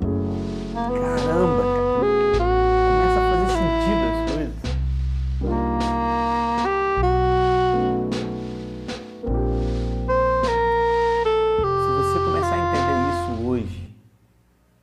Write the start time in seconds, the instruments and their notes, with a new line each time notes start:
0.00 upright bass F#1, grand piano F#3 A3 C#4 E4, brush sweep
0.04 grand piano G#4
0.75 tenor saxophone A#3
0.90 tenor saxophone B3
1.17 brush sweep, snare, hi-hat pedal
1.95 upright bass E1, grand piano A3 B3 C#4 F#4
2.03 tenor saxophone G#4
2.33 upright bass A1, brush sweep, snare
2.40 tenor saxophone F#4
3.49 brush sweep, snare, hi-hat pedal
3.55 tenor saxophone E4
4.27 snare
4.64 upright bass C2, brush sweep, snare
5.41 grand piano G3 A#3 D4
5.45 grand piano D#4 F4
5.50 tenor saxophone A#3
5.80 brush sweep, snare, hi-hat pedal
6.58 snare
6.66 tenor saxophone G4
6.95 upright bass B1, brush sweep
7.03 tenor saxophone F#4
7.73 grand piano A3 B3 C#4 D#4
7.79 grand piano F#4
8.12 brush sweep, snare, hi-hat pedal
8.88 muted upright bass stroke, snare
9.23 grand piano A#3 C4, brush sweep
9.27 upright bass A#1, grand piano D4 F4
9.34 grand piano G4
10.09 tenor saxophone C5
10.43 brush sweep, snare, hi-hat pedal
10.48 tenor saxophone A#4
11.25 tenor saxophone A4
11.58 upright bass F1, brush sweep
11.64 tenor saxophone G4
12.42 tenor saxophone F4
12.74 brush sweep, snare, hi-hat pedal